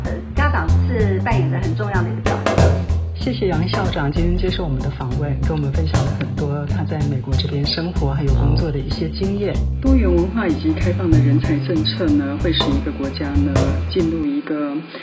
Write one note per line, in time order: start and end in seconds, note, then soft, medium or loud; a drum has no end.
0.05 0.35 D2 loud
0.05 cajon bass soft
0.05 cajon slap soft
0.37 0.67 E2 medium
0.37 cajon bass soft
0.37 cajon slap soft
0.57 cajon slap soft
0.68 0.99 F2 medium
0.68 cajon bass soft
0.68 cajon slap soft
1.00 1.30 G2 medium
1.00 cajon bass soft
1.00 cajon slap soft
1.20 cajon slap soft
1.31 1.62 C3 medium
1.31 cajon bass soft
1.31 cajon slap soft
1.62 1.93 A#2 medium
1.62 cajon bass soft
1.62 cajon slap soft
1.83 cajon slap soft
1.94 2.24 A2 medium
1.94 cajon bass soft
2.25 2.56 G2 medium
2.25 cajon slap medium
2.46 cajon slap medium
2.58 2.88 F2 medium
2.58 cajon bass medium
2.89 3.20 E2 medium
2.89 cajon bass soft
2.89 cajon slap soft
3.21 3.52 C2 medium
3.21 cajon bass soft
3.21 cajon slap soft
3.52 3.83 A1 medium
3.52 cajon bass soft
3.52 cajon slap soft
3.73 cajon slap soft
3.85 4.15 G1 medium
3.85 cajon bass soft
3.85 cajon slap soft
4.16 4.47 F1 medium
4.16 cajon bass soft
4.16 cajon slap soft
4.37 cajon slap soft
4.48 4.79 G1 medium
4.48 cajon bass soft
4.48 cajon slap soft
4.79 4.98 B1 medium
4.79 cajon bass soft
4.79 cajon slap soft
4.99 muted upright bass stroke soft
4.99 cajon slap soft
5.11 5.42 C2 loud
5.11 cajon bass soft
5.11 cajon slap soft
5.43 5.73 D2 medium
5.43 cajon bass soft
5.43 cajon slap soft
5.63 cajon slap soft
5.74 6.05 E2 medium
5.74 cajon bass soft
5.74 cajon slap soft
5.94 cajon bass medium
6.06 6.37 G2 medium
6.06 cajon bass soft
6.06 cajon slap soft
6.26 cajon slap soft
6.37 6.68 F2 medium
6.37 cajon bass soft
6.37 cajon slap soft
6.69 6.99 G2 medium
6.69 cajon bass soft
6.69 cajon slap soft
6.89 cajon slap soft
7.00 7.19 A2 medium
7.00 cajon bass soft
7.00 cajon slap soft
7.20 muted upright bass stroke soft
7.32 7.63 F2 medium
7.32 cajon bass soft
7.32 cajon slap soft
7.52 cajon slap soft
7.64 7.95 D#2 medium
7.64 cajon bass soft
7.64 cajon slap soft
7.96 8.27 C2 medium
7.96 cajon bass soft
7.96 cajon slap soft
8.16 cajon slap soft
8.27 8.58 A#1 medium
8.27 cajon bass soft
8.27 cajon slap soft
8.59 8.90 G1 medium
8.59 cajon bass soft
8.59 cajon slap soft
8.80 cajon slap soft
8.91 9.22 D2 medium
8.91 cajon bass soft
8.91 cajon slap soft
9.23 9.54 A#1 medium
9.23 cajon bass soft
9.23 cajon slap soft
9.43 cajon slap soft
9.54 9.85 C2 medium
9.54 cajon bass soft
9.54 cajon slap soft
9.86 10.17 C#2 medium
9.86 cajon bass soft
9.86 cajon slap soft
10.06 cajon slap soft
10.17 10.48 D2 medium
10.17 cajon bass soft
10.17 cajon slap soft
10.49 10.80 F2 medium
10.49 cajon bass soft
10.49 cajon slap soft
10.69 cajon slap soft
10.81 11.11 G2 medium
10.81 cajon bass soft
10.81 cajon slap soft
11.12 11.43 B2 medium
11.12 cajon bass soft
11.12 cajon slap soft
11.32 cajon slap soft
11.44 11.75 C3 medium
11.44 cajon bass soft
11.44 cajon slap soft
11.76 12.07 A2 medium
11.76 cajon bass soft
11.76 cajon slap soft
11.97 cajon slap soft
12.08 12.39 G2 medium
12.08 cajon bass soft
12.08 cajon slap soft
12.40 12.71 C2 medium
12.40 cajon bass soft
12.40 cajon slap soft
12.60 cajon slap soft
12.71 13.02 D2 medium
12.71 cajon bass soft
12.71 cajon slap soft
13.03 13.34 E2 medium
13.03 cajon bass soft
13.03 cajon slap soft
13.24 cajon slap soft
13.35 13.66 F2 medium
13.35 cajon bass soft
13.35 cajon slap soft
13.56 cajon bass medium
13.67 13.98 E2 medium
13.67 cajon bass soft
13.67 cajon slap soft
13.88 cajon slap soft
13.99 14.23 D2 loud
13.99 cajon bass soft
13.99 cajon slap soft